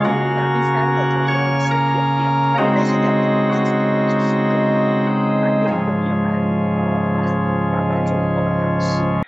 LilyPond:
<<
  \new Staff \with { instrumentName = "Pipe organ" } { \time 3/4 \key des \major \tempo 4 = 59 ges'4. des''8 bes'4 | ges'4 ges'4. r8 | <des,, des, aes, f aes des'>2. | }
  \new Staff \with { instrumentName = "Pipe organ" } { \time 3/4 \key des \major <des bes des'>2. | <des aes c' ees'>2. | r2. | }
>>